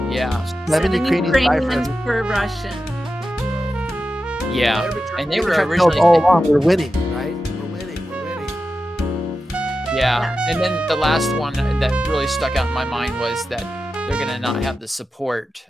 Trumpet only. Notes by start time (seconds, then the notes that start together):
Already playing: A#4
0.17 C#4
0.35 F4
0.68 G#4
0.85 F#4
1.19 A#3
1.36 C#4
1.70 F4
1.88 F#4
2.21 G#4
2.39 F#4
2.55 F4
2.73 D#4
2.90 C#4
3.07 F4
3.23 G#4
3.40 C5
3.74 A#4
3.92 G#4
4.23 A#4
4.42 C5
4.75 D#5
4.93 C#5
5.27 F4
5.44 G#4
5.77 C#5
8.11 C#5
8.23 C5
8.38 G#4
9.54 F#5
9.86 E5
10.04 F5
10.37 F#5
10.56 D#5
10.89 C5
11.06 C#5
11.41 F4
11.58 G#4
11.91 C5
12.08 C#5
12.41 C5
12.60 A#4
12.94 G#4
13.12 A#4
13.44 C#4
13.61 F4
13.94 G#4
14.11 A#4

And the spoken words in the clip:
Yeah. Seven, Seven Ukrainians, Ukrainians per Russian. Whoa. Yeah, and, and they were originally all along we're winning, right? We're winning, we're winning. Yeah. yeah. and then the last one that really stuck out in my mind was that they're going to not have the support.